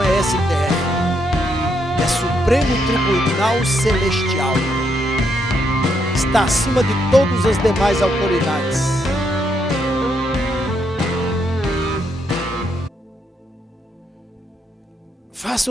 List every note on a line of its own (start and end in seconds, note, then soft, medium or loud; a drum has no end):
0.03 0.34 B1 medium
0.03 0.35 B2 loud
0.03 0.21 C5 loud
0.03 kick loud
0.03 open hi-hat medium
0.23 0.37 A4 medium
0.36 0.66 F1 medium
0.36 0.62 F2 medium
0.36 0.68 G4 medium
0.67 0.98 F1 medium
0.67 0.99 F2 loud
0.67 2.58 F4 loud
0.67 snare loud
0.67 open hi-hat medium
1.00 1.30 F1 medium
1.00 1.26 F2 medium
1.33 1.63 D#2 medium
1.33 1.64 D#3 loud
1.33 kick loud
1.33 open hi-hat medium
1.64 1.94 F1 medium
1.64 1.90 F2 medium
1.95 2.26 A#1 loud
1.95 2.28 A#2 loud
1.95 snare loud
1.95 open hi-hat medium
2.28 2.58 F1 medium
2.28 2.55 F2 medium
2.61 3.22 C2 loud
2.61 3.25 C3 loud
2.61 kick loud
2.61 crash loud
2.97 3.11 C6 loud
3.14 3.31 D6 medium
3.25 3.55 G2 loud
3.25 3.57 G3 loud
3.25 snare loud
3.25 open hi-hat medium
3.31 3.44 C6 medium
3.47 3.60 C6 loud
3.58 3.88 C2 medium
3.58 3.84 C3 medium
3.63 3.76 D6 medium
3.79 3.92 C6 loud
3.90 4.50 F#2 medium
3.90 4.53 F#3 loud
3.90 kick loud
3.90 open hi-hat medium
3.95 4.08 C6 loud
4.11 4.26 D6 loud
4.26 4.55 C6 medium
4.53 5.14 C2 loud
4.53 5.18 C3 loud
4.53 snare loud
4.53 open hi-hat medium
4.57 6.45 C6 loud
5.18 5.48 A#2 loud
5.18 5.50 A#3 loud
5.18 kick loud
5.18 open hi-hat medium
5.51 5.80 C2 loud
5.51 5.82 C3 loud
5.51 kick loud
5.82 6.12 F#2 loud
5.82 6.14 F#3 loud
5.82 snare loud
5.82 open hi-hat medium
6.15 6.45 C2 loud
6.15 6.46 C3 loud
6.15 kick loud
6.47 6.77 A#1 medium
6.47 6.78 A#2 loud
6.47 kick loud
6.47 open hi-hat medium
6.78 7.08 G1 loud
6.78 7.11 G2 loud
7.11 7.41 F2 loud
7.11 7.43 F3 loud
7.11 high tom medium
7.44 7.74 G1 loud
7.44 7.75 G2 loud
7.44 mid tom medium
7.60 floor tom medium
7.76 8.36 C2 medium
7.76 8.39 C3 loud
7.76 8.37 A#3 medium
7.76 kick loud
7.76 crash loud
8.39 8.70 G2 medium
8.39 8.72 G3 loud
8.39 8.74 C4 medium
8.39 snare loud
8.39 open hi-hat medium
8.71 9.02 C2 medium
8.71 8.98 C3 medium
8.71 9.04 E4 medium
9.05 9.66 F#2 medium
9.05 9.69 F#3 loud
9.05 9.75 D4 loud
9.05 kick loud
9.05 open hi-hat soft
9.69 10.30 C2 medium
9.69 10.34 C3 loud
9.69 snare loud
9.69 open hi-hat soft
9.75 10.02 C4 loud
10.02 10.63 C4 medium
10.34 10.65 B1 medium
10.34 10.66 B2 loud
10.34 kick loud
10.34 open hi-hat soft
10.67 10.97 F1 medium
10.67 10.93 F2 medium
10.67 10.98 A3 medium
10.98 11.30 F1 medium
10.98 11.30 F2 loud
10.98 11.66 A3 medium
10.98 snare loud
10.98 open hi-hat medium
11.32 11.62 F1 medium
11.32 11.58 F2 medium
11.64 11.94 D#2 medium
11.64 11.95 D#3 loud
11.64 11.93 G3 medium
11.64 kick medium
11.64 open hi-hat medium
11.97 12.27 F1 medium
11.97 12.22 F2 medium
12.29 12.59 A#1 medium
12.29 12.60 A#2 medium
12.29 snare loud
12.29 open hi-hat medium
12.61 12.89 F1 medium
12.61 12.87 F2 medium